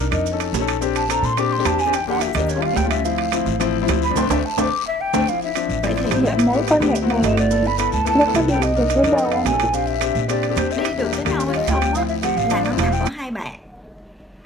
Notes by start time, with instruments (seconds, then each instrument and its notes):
0.00 flute A#4
0.11 upright bass F2, grand piano D4 D#4 A#4, flute D#5, high timbale, short guiro, maracas
0.26 long guiro, maracas
0.32 grand piano C#4 D#4 A4
0.40 high timbale, maracas
0.53 upright bass A#1, low timbale, short guiro, maracas
0.60 grand piano C#4 D#4 A4
0.68 high timbale, short guiro, maracas
0.81 grand piano C4 D4 G4, long guiro, maracas
0.96 flute A5, high timbale, maracas
1.09 grand piano C4 D4 A4, flute A#5, high timbale, low timbale, short guiro, maracas
1.22 upright bass A#2, flute C6, short guiro, maracas
1.37 grand piano C4 D4 G4, flute D6, high timbale, long guiro, maracas
1.52 flute C6
1.58 grand piano C4 D4 G4
1.65 upright bass E2, flute A5, high timbale, low timbale, short guiro, maracas
1.78 flute G#5, short guiro, maracas
1.86 grand piano C4 D4 G4
1.93 flute G5, high timbale, long guiro, maracas
2.07 grand piano A#3 D4 G4, flute F#5
2.21 flute E5, high timbale, low timbale, short guiro, maracas
2.35 upright bass D#2, grand piano A#3 D4 G4, flute D#5, high timbale, short guiro, maracas
2.49 flute C#5, long guiro, maracas
2.56 grand piano G3 C#4 F4
2.62 flute F5, high timbale
2.76 upright bass D2, flute G5, low timbale, short guiro, maracas
2.83 grand piano G3 C#4 F4
2.89 flute E5, high timbale, short guiro, maracas
3.04 grand piano F3 C4 E4, flute F5, long guiro, maracas
3.18 high timbale
3.32 grand piano F3 C4 E4, high timbale, low timbale, short guiro, maracas
3.46 upright bass A1, short guiro, maracas
3.60 grand piano F3 C4 E4, high timbale, long guiro, maracas
3.81 grand piano F3 C4 E4
3.88 upright bass D2, high timbale, low timbale, short guiro, maracas
4.02 flute B5, short guiro, maracas
4.09 grand piano F3 C4 D4
4.15 upright bass D2, grand piano A3 C4 D4, flute C6, high timbale, long guiro, maracas
4.29 upright bass D2, grand piano A3 C4 D4, flute E5, high timbale, long guiro, maracas
4.45 flute A5
4.57 upright bass D2, grand piano A3 C4 D4, flute D6, high timbale, maracas
4.87 flute E5
5.01 flute G5
5.13 upright bass D2, grand piano A3 C4 D4, high timbale, long guiro, maracas
5.27 grand piano F3 C4 E4, flute F5, long guiro, maracas
5.42 flute E5, maracas
5.55 grand piano F3 C4 D4, high timbale, low timbale, short guiro, maracas
5.69 upright bass A1, short guiro, maracas
5.83 grand piano F3 C4 E4, flute D5, high timbale, long guiro, maracas
5.98 high timbale, maracas
6.04 grand piano F3 C4 E4
6.10 upright bass A1, flute C5, high timbale, low timbale, short guiro, maracas
6.25 flute E5, short guiro, maracas
6.32 grand piano F3 C4 E4
6.38 high timbale, long guiro, maracas
6.53 grand piano B3 C4 G4, maracas
6.67 high timbale, low timbale, short guiro, maracas
6.80 upright bass D2, grand piano B3 C4 G4, high timbale, short guiro, maracas
6.95 long guiro, maracas
7.02 grand piano C4 E4 F#4
7.09 high timbale, maracas
7.22 upright bass G1, flute D#5, high timbale, low timbale, short guiro, maracas
7.30 grand piano C4 E4 F#4
7.37 flute D5, high timbale, short guiro, maracas
7.50 grand piano B3 E4 A4, long guiro, maracas
7.65 flute B5, maracas
7.78 grand piano B3 E4 A4, flute B5, high timbale, low timbale, short guiro, maracas
7.92 upright bass D2, flute A5, short guiro, maracas
8.05 grand piano B3 E4 A4, flute A5, high timbale, long guiro, maracas
8.20 high timbale, maracas
8.26 grand piano B3 E4 A4
8.34 upright bass C2, high timbale, low timbale, short guiro, maracas
8.48 flute G5, short guiro, maracas
8.54 grand piano B3 E4 A4
8.62 flute D#5, high timbale, long guiro, maracas
8.75 grand piano D4 D#4 A#4, maracas
8.90 high timbale, low timbale, short guiro, maracas
9.03 upright bass F2, grand piano D4 D#4 A#4, high timbale, short guiro, maracas
9.18 long guiro, maracas
9.23 grand piano C#4 D#4 A4
9.32 flute F5, high timbale, maracas
9.45 upright bass A#1, flute G#5, high timbale, low timbale, short guiro, maracas
9.51 grand piano C#4 D#4 A4
9.60 high timbale, short guiro, maracas
9.73 grand piano C4 D4 G4, flute F5, long guiro, maracas
9.87 flute E5, maracas
10.00 grand piano C4 D4 G4, high timbale, low timbale, short guiro, maracas
10.15 upright bass A#2, short guiro, maracas
10.28 grand piano C4 D4 G4, flute D5, high timbale, long guiro, maracas
10.43 high timbale, maracas
10.49 grand piano C4 D4 G4
10.56 upright bass E2, flute C5, high timbale, low timbale, short guiro, maracas
10.71 flute E5, short guiro, maracas
10.77 grand piano C4 D4 G4
10.84 high timbale, long guiro, maracas
10.98 grand piano A#3 D4 G4, maracas
11.13 high timbale, low timbale, short guiro, maracas
11.25 upright bass D#2, grand piano A#3 D4 G4, high timbale, short guiro, maracas
11.40 long guiro, maracas
11.46 grand piano G3 C#4 F4
11.54 flute D#5, high timbale, maracas
11.67 upright bass D2, flute G5, high timbale, low timbale, short guiro, maracas
11.74 grand piano G3 C#4 F4
11.81 high timbale, short guiro, maracas
11.94 grand piano F3 C4 E4, flute F5, long guiro, maracas
12.09 flute E5, maracas
12.22 grand piano F3 C4 G4, flute F#5, high timbale, low timbale, short guiro, maracas
12.36 upright bass A1, flute F5, short guiro, maracas
12.49 grand piano F3 C4 D4, high timbale, long guiro, maracas
12.64 flute D5, high timbale, maracas
12.71 grand piano F3 C4 E4
12.77 upright bass E1, flute F5, high timbale, low timbale, short guiro, maracas
12.92 flute G5, short guiro, maracas
12.99 grand piano F3 C4 E4
13.06 high timbale, long guiro, maracas